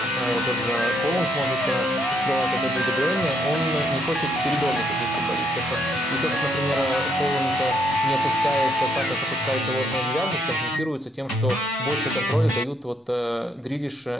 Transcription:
0.00 C3 B4
0.04 G3 C4
0.38 B4
0.43 C3 G3 C4
0.62 C3 G3 C4
0.78 C5
0.82 C3 G3 C4
1.17 E5
1.23 C3 G3 C4
1.41 C3 G3 C4
1.57 C3 C5
1.61 G3 C4
1.98 C3 G3 F#5
2.02 C4
2.21 C3 G3 C4
2.41 C3 G3 C4
2.57 E5
2.76 C5
2.81 C3 G3 C4
2.97 C3 G3 C4 C5
3.16 E2 E5
3.20 B2 E3
3.55 E2 E5
3.60 B2 E3
3.79 E2 B2 E3
3.98 E2 B2 E3
4.16 G#5
4.36 E2 B2 E3 F#5
4.55 E2 B2 E3 F#5
4.76 E2 B2 E3 G#5
5.15 E2 B2 E3 G#5
5.36 E2 B2 E3
5.57 E2 B2 E3
5.74 C#5
5.92 E2 B2 B4
5.97 E3
6.13 E2 B2 E3 B4
6.32 F#2 C#5
6.36 C#3 F#3
6.72 F#2 C#3 F#3 E5
6.92 F#2 C#3 F#3 F#5
7.11 F#5
7.15 F#2 C#3 F#3
7.54 F#2 C#3 F#3
7.71 F#2 C#3 F#3 A5
7.91 A2 E3 A3 A5
8.32 A2 E3 A3
8.52 A2 E3 A3
8.72 A2 E3 A3
9.14 A2 E3 A3
9.33 A2 E3 A3
9.53 A2
9.93 D3
10.32 E3
10.51 D#3
11.30 A2
11.50 A3
11.90 A2
12.10 G3
12.30 A2
12.49 A3

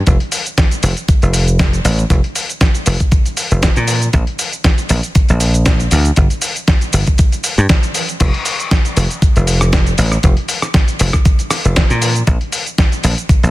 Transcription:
0.07 F1, kick, closed hi-hat, shaker
0.20 closed hi-hat
0.32 open hi-hat, shaker
0.46 closed hi-hat, shaker
0.58 kick, snare, closed hi-hat, shaker
0.71 closed hi-hat, shaker
0.83 F1, open hi-hat, shaker
0.97 closed hi-hat, shaker
1.08 muted slap bass stroke, kick, closed hi-hat, shaker
1.22 F1, closed hi-hat, shaker
1.33 open hi-hat, shaker
1.47 closed hi-hat, shaker
1.59 kick, snare, closed hi-hat, shaker
1.73 closed hi-hat, shaker
1.85 A1, open hi-hat, shaker
1.99 closed hi-hat, shaker
2.10 F1, kick, closed hi-hat, shaker
2.24 closed hi-hat
2.36 open hi-hat, shaker
2.49 closed hi-hat, shaker
2.61 kick, snare, closed hi-hat, shaker
2.75 closed hi-hat, shaker
2.86 F1, open hi-hat, shaker
3.00 kick, closed hi-hat, shaker
3.12 kick, closed hi-hat, shaker
3.26 closed hi-hat, shaker
3.37 open hi-hat, shaker
3.51 F1, closed hi-hat, shaker
3.63 kick, snare, closed hi-hat, shaker
3.76 A#2, closed hi-hat, shaker
3.88 open hi-hat, shaker
4.02 closed hi-hat, shaker
4.13 A#1, kick, closed hi-hat, shaker
4.27 closed hi-hat
4.39 open hi-hat, shaker
4.53 closed hi-hat, shaker
4.64 kick, snare, closed hi-hat, shaker
4.78 closed hi-hat, shaker
4.89 A#1, open hi-hat, shaker
5.03 closed hi-hat, shaker
5.15 muted slap bass stroke, kick, closed hi-hat, shaker
5.29 A#1, closed hi-hat, shaker
5.40 open hi-hat, shaker
5.54 closed hi-hat, shaker
5.66 kick, snare, closed hi-hat, shaker
5.80 closed hi-hat, shaker
5.91 D2, open hi-hat, shaker
6.05 closed hi-hat, shaker
6.16 G1, kick, closed hi-hat, shaker
6.30 closed hi-hat, shaker
6.42 open hi-hat, shaker
6.56 closed hi-hat, shaker
6.68 kick, snare, closed hi-hat, shaker
6.81 closed hi-hat, shaker
6.93 G1, open hi-hat, shaker
7.07 kick, closed hi-hat, shaker
7.18 kick, closed hi-hat, shaker
7.32 closed hi-hat, shaker
7.44 open hi-hat, shaker
7.58 G2, closed hi-hat, shaker
7.69 kick, snare, closed hi-hat, shaker
7.83 closed hi-hat, shaker
7.95 open hi-hat, shaker
8.09 closed hi-hat, shaker
8.20 F1, kick, closed hi-hat, crash, shaker
8.34 closed hi-hat
8.45 open hi-hat, shaker
8.60 closed hi-hat, shaker
8.71 kick, snare, closed hi-hat, shaker
8.85 closed hi-hat, shaker
8.97 F1, open hi-hat, shaker
9.10 closed hi-hat, shaker
9.22 muted slap bass stroke, kick, closed hi-hat, shaker
9.36 F1, closed hi-hat, shaker
9.47 open hi-hat, shaker
9.61 cross-stick, closed hi-hat, shaker
9.73 kick, snare, closed hi-hat, shaker
9.86 closed hi-hat, shaker
9.98 A1, open hi-hat, shaker
10.12 cross-stick, closed hi-hat, shaker
10.23 F1, kick, closed hi-hat, shaker
10.37 closed hi-hat
10.48 open hi-hat, shaker
10.62 cross-stick, closed hi-hat, shaker
10.74 kick, snare, closed hi-hat, shaker
10.88 closed hi-hat, shaker
10.99 F1, open hi-hat, shaker
11.13 kick, cross-stick, closed hi-hat, shaker
11.25 kick, closed hi-hat, shaker
11.39 closed hi-hat, shaker
11.51 cross-stick, open hi-hat, shaker
11.65 F1, closed hi-hat, shaker
11.76 kick, snare, closed hi-hat, shaker
11.90 A#2, closed hi-hat, shaker
12.02 open hi-hat, shaker
12.16 closed hi-hat, shaker
12.27 A#1, kick, closed hi-hat, shaker
12.41 closed hi-hat
12.52 open hi-hat, shaker
12.67 closed hi-hat, shaker
12.78 kick, snare, closed hi-hat, shaker
12.92 closed hi-hat, shaker
13.04 A#1, open hi-hat, shaker
13.18 closed hi-hat, shaker
13.29 muted slap bass stroke, kick, closed hi-hat, shaker
13.43 A#1, closed hi-hat, shaker

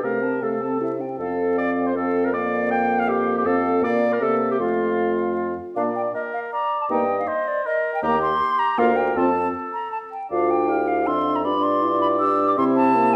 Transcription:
0.03 C3 A3 A#4 F5
0.23 C4 A5
0.42 C3 A3 A4 F5
0.62 C4 A5
0.80 C3 E4 E5
1.00 C4 G5
1.19 F2 C4 A4 F5
1.58 D5
1.86 C5
1.95 C4 A4 F5
2.24 A#4
2.33 A#3 D5 F5
2.71 G5
2.99 F5
3.08 G4
3.37 G4
3.46 F2 C4 A4 F5
3.83 A#2 A#3 D5 F5
4.13 A#4
4.21 C3 A#3 A4 E5
4.51 G4
4.60 F2 A3 F4 F5
5.76 A#2 A#3 D4 D5 F5
5.95 G5
6.14 A#4 D#5
6.34 F5
6.52 D5 A#5
6.81 A5
6.90 G2 A#3 D#4 D#5 G5
7.19 F5
7.27 C5 D#5
7.48 D5
7.65 A#4 D#5
7.94 G5
8.03 D#2 A#3 G4 A#5
8.22 C6
8.59 A#5
8.78 D2 A#3 F4 A#4 F5
8.96 G5
9.16 F2 C4 F4 A4 A5
9.73 A#5
9.92 A5
10.12 G5
10.30 D2 D4 F4 D5 F5
10.50 G5
10.68 E4 G4 F5
10.88 F5
11.06 F2 D4 F4 E5 C6
11.36 A#5
11.44 G2 D4 F4 D5 B5
11.63 C6
11.83 E4
12.01 B5
12.20 D4 G4 E6
12.48 D6
12.57 C3 C4 E4 E5 C6
12.76 A5
12.95 A#3

